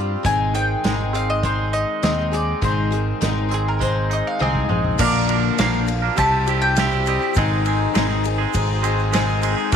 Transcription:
Already playing: fingered electric bass G2, clean electric guitar G3 C4 F4, twelve-string acoustic guitar F4 G4
0.00 twelve-string acoustic guitar C4
0.23 fingered electric bass G#1, twelve-string acoustic guitar G#2 D#3 G#3 C4 D#4 G#4, clean electric guitar G#2, mandolin G#5, kick, closed hi-hat
0.54 clean electric guitar D#3, twelve-string acoustic guitar G#3 C4 D#4 G#4, mandolin G5, closed hi-hat
0.84 fingered electric bass G#1, twelve-string acoustic guitar G#2 D#3 G#3 C4 D#4 G#4, clean electric guitar G#3, snare, closed hi-hat
1.13 twelve-string acoustic guitar G#3 C4 D#4 G#4, clean electric guitar C4, mandolin F5, closed hi-hat
1.30 mandolin D#5
1.43 twelve-string acoustic guitar G#3 C4 D#4 G#4, clean electric guitar G#3, mandolin C5, kick, closed hi-hat
1.73 clean electric guitar D#4, mandolin D#5, closed hi-hat
2.02 fingered electric bass D#2, twelve-string acoustic guitar G#2 D#3 G#3 C4 D#4 G#4, clean electric guitar C4, mandolin D#5, snare, closed hi-hat
2.32 clean electric guitar G#3, twelve-string acoustic guitar G#3 C4 D#4 G#4, mandolin D5, closed hi-hat
2.61 fingered electric bass G#1, twelve-string acoustic guitar G#2 D#3 G#3 C4 D#4 G#4, clean electric guitar G#2, mandolin C5, kick, closed hi-hat
2.90 clean electric guitar D#3, twelve-string acoustic guitar G#3 C4 D#4 G#4, closed hi-hat
3.21 fingered electric bass G#1, twelve-string acoustic guitar G#2 D#3 G#3 C4 D#4 G#4, clean electric guitar G#3, snare, closed hi-hat
3.49 twelve-string acoustic guitar G#3 C4 D#4 G#4, clean electric guitar C4, closed hi-hat
3.54 mandolin G#4
3.68 mandolin A#4
3.79 twelve-string acoustic guitar G#3 C4 D#4 G#4, clean electric guitar G#3, mandolin C5, kick, closed hi-hat
4.10 clean electric guitar D#4, mandolin D#5, closed hi-hat
4.27 mandolin F5
4.39 fingered electric bass C2, twelve-string acoustic guitar G#2 D#3 G#3 C4 D#4 G#4, clean electric guitar C4, mandolin D#5 G#5, high tom
4.55 kick
4.69 fingered electric bass A#1, clean electric guitar G#3, twelve-string acoustic guitar G#3 C4 D#4 G#4, mid tom
4.84 floor tom
4.98 fingered electric bass A#1, twelve-string acoustic guitar A#2 D3 F3 A#3 D4 A#4, clean electric guitar A#2 D3 F3 A#3 D4 A#4, mandolin D5, kick, crash, shaker
5.27 clean electric guitar F3 A#3 D4 A#4, ride
5.57 fingered electric bass A#1, clean electric guitar A#2 D3 F3 A#3 D4 A#4, twelve-string acoustic guitar A#2 D3 F3 A#3 D4 A#4, mandolin F5, snare, ride, shaker
5.72 clean electric guitar F3 A#3 D4 A#4, shaker
5.87 twelve-string acoustic guitar F3 A#3 D4 A#4, muted clean electric guitar stroke, ride, shaker
6.02 clean electric guitar F3 A#3 D4 A#4
6.16 fingered electric bass C2, clean electric guitar C3 G3 C4 E4 G4, twelve-string acoustic guitar G3 C4 E4 G4, mandolin A5, kick, ride, shaker
6.46 clean electric guitar G3 C4 E4 G4, twelve-string acoustic guitar C4 E4 G4, ride, shaker
6.62 mandolin G5, shaker
6.76 clean electric guitar C3 G3 C4 E4 G4, twelve-string acoustic guitar C3 G3 C4 E4 G4, snare, ride, shaker
6.91 clean electric guitar C4 E4 G4, shaker
7.06 clean electric guitar G3 C4 E4 G4, mandolin D#5, ride, shaker
7.20 clean electric guitar C4 E4 G4, shaker
7.34 fingered electric bass G#1, clean electric guitar G#2 D#3 G#3 C4 D#4, twelve-string acoustic guitar G#2 D#3 G#3 C4 D#4 G#4, kick, ride, shaker
7.38 clean electric guitar G#4
7.65 clean electric guitar G#3 C4 D#4 G#4, ride, shaker
7.93 fingered electric bass G#1, clean electric guitar G#2 D#3 G#3 C4 D#4 G#4, twelve-string acoustic guitar G#2 D#3, snare, ride, shaker
7.97 twelve-string acoustic guitar G#3 C4 D#4 G#4
8.08 clean electric guitar G#3 C4 D#4 G#4, shaker
8.24 twelve-string acoustic guitar C4 D#4 G#4, muted clean electric guitar stroke, ride, shaker
8.28 twelve-string acoustic guitar G#3
8.38 clean electric guitar G#3 C4 D#4 G#4
8.53 fingered electric bass G#1, twelve-string acoustic guitar G#3 C4 D#4 G#4, kick, ride, shaker
8.82 clean electric guitar G#3 C4 D#4 G#4, twelve-string acoustic guitar D#4 G#4, ride, shaker
8.86 twelve-string acoustic guitar G#3 C4
8.99 shaker
9.12 clean electric guitar G#2 D#3 G#3 C4 D#4 G#4, twelve-string acoustic guitar G#2 D#3 G#3 C4 D#4 G#4, snare, ride, shaker
9.27 clean electric guitar G#3 C4 D#4 G#4, shaker
9.42 clean electric guitar G#3 C4 D#4 G#4, ride, shaker
9.57 clean electric guitar G#3 C4 D#4 G#4, shaker
9.71 fingered electric bass A#1, clean electric guitar A#2 D3 A#3, kick, ride, shaker

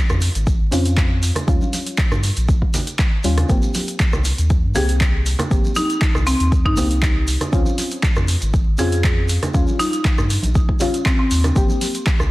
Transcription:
Already playing: synth stab C4 C#4 F4
0.09 sub bass F2, cross-stick, low conga, shekere
0.21 open hi-hat, shekere
0.35 sub bass G#1, closed hi-hat, shekere
0.47 kick, closed hi-hat, shekere
0.60 sub bass G#1
0.71 sub bass F2, synth stab C4 C#4 F4, open hi-hat, low conga, shekere
0.85 closed hi-hat, shekere
0.97 kick, clap, closed hi-hat, shekere
1.23 open hi-hat, shekere
1.35 cross-stick, closed hi-hat, low conga, shekere
1.47 sub bass D#2, synth stab G3 C#4 F4, kick, closed hi-hat, shekere
1.61 high conga, shekere
1.73 open hi-hat, high conga, shekere
1.86 closed hi-hat, shekere
1.97 kick, clap, closed hi-hat, shekere
2.12 sub bass G2, cross-stick, low conga, shekere
2.23 open hi-hat, shekere
2.37 sub bass A#1, closed hi-hat, shekere
2.48 kick, closed hi-hat, shekere
2.62 kick
2.74 open hi-hat, low conga, shekere
2.87 closed hi-hat, shekere
2.99 kick, clap, closed hi-hat, shekere
3.24 sub bass D#2, synth stab G3 C#4 F4, open hi-hat, shekere
3.37 cross-stick, closed hi-hat, low conga, shekere
3.49 sub bass G#1, synth stab A#3 C4 G4, kick, closed hi-hat, shekere
3.62 high conga, shekere
3.74 open hi-hat, high conga, shekere
3.87 closed hi-hat, shekere
4.00 kick, clap, closed hi-hat, shekere
4.13 sub bass C2, cross-stick, low conga, shekere
4.25 open hi-hat, shekere
4.38 sub bass D#2, closed hi-hat, shekere
4.50 kick, closed hi-hat, shekere
4.64 sub bass G#2
4.75 sub bass C2, synth stab A#3 C4 G4, marimba G#4, open hi-hat, low conga, shekere
4.89 closed hi-hat, shekere
5.01 kick, clap, closed hi-hat, shekere
5.26 open hi-hat, shekere
5.39 cross-stick, closed hi-hat, low conga, shekere
5.50 sub bass G#1, synth stab A#3 C4 G4, kick, closed hi-hat, shekere
5.65 high conga, shekere
5.75 marimba D#4, open hi-hat, high conga, shekere
5.90 closed hi-hat, shekere
6.02 kick, clap, closed hi-hat, shekere
6.15 sub bass C2, cross-stick, low conga, shekere
6.27 marimba C4, open hi-hat, shekere
6.40 sub bass D#2, closed hi-hat, shekere
6.52 kick, closed hi-hat, shekere
6.65 sub bass G#2, marimba D#4, kick
6.76 sub bass C2, synth stab A#3 C4 G4, marimba D#4, open hi-hat, low conga, shekere
6.90 closed hi-hat, shekere
7.02 kick, clap, closed hi-hat, shekere
7.28 open hi-hat, shekere
7.41 cross-stick, closed hi-hat, low conga, shekere
7.52 sub bass C#2, synth stab C4 C#4 F4, kick, closed hi-hat, shekere
7.66 high conga, shekere
7.78 open hi-hat, high conga, shekere
7.91 closed hi-hat, shekere
8.03 kick, clap, closed hi-hat, shekere
8.16 sub bass F2, cross-stick, low conga, shekere
8.28 open hi-hat, shekere
8.42 sub bass G#1, closed hi-hat, shekere
8.54 kick, closed hi-hat, shekere
8.67 sub bass G#1
8.78 sub bass F2, synth stab C4 C#4 F4, marimba G#4, open hi-hat, low conga, shekere
8.92 closed hi-hat, shekere
9.04 kick, clap, closed hi-hat, shekere
9.29 open hi-hat, shekere
9.43 cross-stick, closed hi-hat, low conga, shekere
9.54 sub bass D#2, synth stab G3 C#4 F4, kick, closed hi-hat, shekere
9.67 high conga, shekere
9.79 marimba D#4, open hi-hat, high conga, shekere
9.93 closed hi-hat, shekere
10.05 kick, clap, closed hi-hat, shekere
10.18 sub bass G2, cross-stick, low conga, shekere
10.30 open hi-hat, shekere
10.42 sub bass A#1, closed hi-hat, high conga, shekere
10.55 kick, closed hi-hat, shekere
10.69 kick
10.80 synth stab G3 C#4 F4, open hi-hat, low conga, shekere
10.94 closed hi-hat, shekere
11.06 marimba C4, kick, clap, closed hi-hat, shekere
11.19 marimba C4
11.31 sub bass D#2, open hi-hat, shekere
11.44 cross-stick, closed hi-hat, low conga, shekere
11.55 sub bass G#1, synth stab A#3 C4 G4, kick, closed hi-hat, shekere
11.69 high conga, shekere
11.81 open hi-hat, high conga, shekere
11.94 closed hi-hat, shekere
12.07 kick, clap, closed hi-hat, shekere
12.19 sub bass C2, cross-stick, low conga, shekere

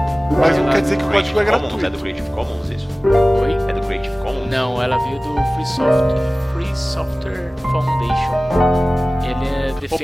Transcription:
Already playing: upright bass C#2, grand piano F3 C4 F#4 A4 D#5 F5 A5
0.30 grand piano D3 D4
0.36 upright bass D2, grand piano F#4 C5
0.41 grand piano E5
2.19 upright bass D2
2.64 upright bass F#1
3.04 grand piano G3 G4
3.09 upright bass G1, grand piano A#4 D5
3.14 grand piano F5
4.46 upright bass A#1
4.91 grand piano A#5
5.37 upright bass B1, grand piano G5
5.77 grand piano C3 C4
5.82 upright bass C2, grand piano A#4 D5
5.88 grand piano D#5
7.64 upright bass C2, grand piano C6
7.87 grand piano A#5
8.10 upright bass E1, grand piano G5
8.33 grand piano D#5
8.50 grand piano F3 C4
8.55 upright bass F1, grand piano A4 D#5
8.60 grand piano F#5

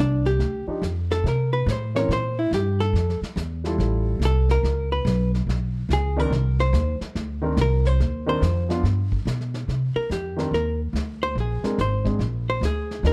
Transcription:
Already playing: upright bass C2
0.00 hollow-body jazz guitar D4
0.25 hollow-body jazz guitar G4, snare
0.39 upright bass D2, brush sweep, snare
0.67 grand piano F3 D4 D#4 G4, muted upright bass stroke
0.82 upright bass F2, snare, hi-hat pedal
1.11 hollow-body jazz guitar A4, snare
1.24 upright bass C3, brush sweep, snare
1.28 hollow-body jazz guitar A#4
1.53 hollow-body jazz guitar B4
1.66 upright bass A2, snare, hi-hat pedal
1.71 hollow-body jazz guitar C5
1.95 grand piano E3 C4 C#4 A#4, hollow-body jazz guitar C#5, snare
2.08 upright bass A#2, brush sweep, snare
2.13 hollow-body jazz guitar C5
2.39 hollow-body jazz guitar E4
2.51 upright bass G2, hollow-body jazz guitar G4, snare, hi-hat pedal
2.80 hollow-body jazz guitar A4, snare
2.93 upright bass F2, brush sweep, snare
3.10 snare
3.21 muted upright bass stroke, snare
3.36 upright bass E2, snare, hi-hat pedal
3.64 grand piano G3 E4 F4 A4, snare
3.78 upright bass A1, brush sweep, snare
4.19 upright bass C2, snare, hi-hat pedal
4.25 hollow-body jazz guitar A4
4.49 hollow-body jazz guitar A#4, snare
4.63 upright bass C#2, brush sweep, snare
4.92 hollow-body jazz guitar B4
5.05 upright bass B1, snare, hi-hat pedal
5.35 snare
5.47 upright bass B1, brush sweep, snare
5.89 upright bass C#2, snare, hi-hat pedal
5.93 hollow-body jazz guitar G#4
6.17 grand piano D#3 C4 D4 A#4, hollow-body jazz guitar A#4
6.30 upright bass C2, brush sweep, snare
6.59 hollow-body jazz guitar C5, snare
6.73 upright bass D#2, snare, hi-hat pedal
7.01 muted upright bass stroke, snare
7.15 upright bass D2, brush sweep, snare
7.42 grand piano D#3 C4 D4 A#4
7.57 upright bass C2, snare, hi-hat pedal
7.61 hollow-body jazz guitar A#4
7.85 hollow-body jazz guitar C5, snare
7.99 upright bass D#2, brush sweep, snare
8.26 grand piano D#3 C4 D4 A#4, hollow-body jazz guitar C5
8.42 upright bass F2, snare, hi-hat pedal
8.69 grand piano F3 B3 D4 F4, snare
8.83 upright bass G2, brush sweep, snare
9.12 kick
9.25 upright bass B2, snare, hi-hat pedal
9.41 snare
9.54 snare
9.68 upright bass C3, brush sweep, snare
9.96 hollow-body jazz guitar A#4, muted upright bass stroke
10.10 upright bass F2, hollow-body jazz guitar G4, snare, hi-hat pedal
10.36 grand piano D#3 C4 D4 A#4, snare
10.51 upright bass D#2, hollow-body jazz guitar A#4, brush sweep, snare
10.93 upright bass D2, snare, hi-hat pedal
11.23 hollow-body jazz guitar C5
11.35 upright bass A#1, brush sweep, snare
11.40 hollow-body jazz guitar G#4
11.63 grand piano G#3 C4 D4 A#4, muted upright bass stroke, snare
11.78 upright bass G#1, hollow-body jazz guitar C5, snare, hi-hat pedal
12.04 grand piano G#3 C4 D4 G#4, kick, snare
12.19 upright bass A#1, brush sweep, snare
12.50 hollow-body jazz guitar C5
12.61 upright bass D2, snare, hi-hat pedal
12.65 hollow-body jazz guitar G#4
12.91 snare
13.03 upright bass D#2, grand piano F3 D4 D#4 G4, hollow-body jazz guitar A#4, brush sweep, snare

